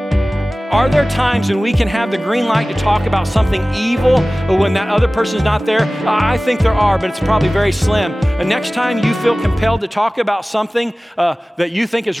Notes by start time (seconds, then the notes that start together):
Already playing: G3 D4 B4 F#5
0.11 G1 G3 B3 D4 F#4 G4 B4, kick, closed hi-hat
0.32 G1, closed hi-hat
0.51 E4, closed hi-hat
0.72 G1 G3 B3 D4 F#4 G4 B4 D5, closed hi-hat
0.92 E4, snare, closed hi-hat
1.13 closed hi-hat
1.33 G2 G3 B3 D4 B4 F#5, muted clean electric guitar stroke
1.53 muted clean electric guitar stroke, closed hi-hat
1.73 D4, kick, closed hi-hat
1.94 G3 B3 D4 F#4 B4, closed hi-hat
2.14 closed hi-hat
2.34 G3 B3 D4 E5 F#5, closed hi-hat
2.54 muted clean electric guitar stroke, snare, closed hi-hat
2.75 F#1 F#3 C4 D4 E4 F#4 G4 A4 B4, closed hi-hat
2.95 F#3 C4 D4 E4 F#4 A4 C5, closed hi-hat
3.16 closed hi-hat
3.35 F#1 F#3 C4 D4 E4 A4, kick, closed hi-hat
3.57 F#1, closed hi-hat
3.77 closed hi-hat
3.96 F#1 F#3 C4 D4 E4 F#4 B4, closed hi-hat
4.17 E4, snare, closed hi-hat
4.38 closed hi-hat
4.57 F#2 F#3 C4 D4 E4 A4, muted clean electric guitar stroke
4.77 muted clean electric guitar stroke, closed hi-hat
4.98 C4, kick, closed hi-hat
5.18 F#3 C4 D4 E4 A4, closed hi-hat
5.39 D2 C4, closed hi-hat
5.59 F#3 C4 D4 E4 C5, closed hi-hat
5.79 D4, muted clean electric guitar stroke, snare, closed hi-hat
5.99 F#3 C4 D4 E4 F#4 A4 B4, closed hi-hat
6.19 F#1 D4, closed hi-hat
6.40 closed hi-hat
6.60 F#1 F#3 C4 D4 E4 F#4 A4 C5, kick, closed hi-hat
6.81 F#1, closed hi-hat
7.01 closed hi-hat
7.20 F#1 F#3 C4 D4 E4 F#4 B4 C5, closed hi-hat
7.41 snare, closed hi-hat
7.62 closed hi-hat
7.81 F#2 F#3 C4 D4 E4 A4, muted clean electric guitar stroke, kick, closed hi-hat
8.02 muted clean electric guitar stroke, closed hi-hat
8.22 D4, kick, closed hi-hat
8.42 F#3 C4 D4 E4 A4, snare, closed hi-hat
8.63 E4, closed hi-hat
8.82 F#3 C4 D4 E4 C5, closed hi-hat
9.03 F#4, muted clean electric guitar stroke, snare, closed hi-hat
9.23 F#3 C4 D4 E4 F#4 A4 C5, closed hi-hat
9.44 F#1, kick, closed hi-hat
9.64 closed hi-hat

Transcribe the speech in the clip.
Are there times when we can have the green light to talk about something evil when that other person's not there? I think there are, but it's probably very slim. And next time you feel compelled to talk about something uh, that you think is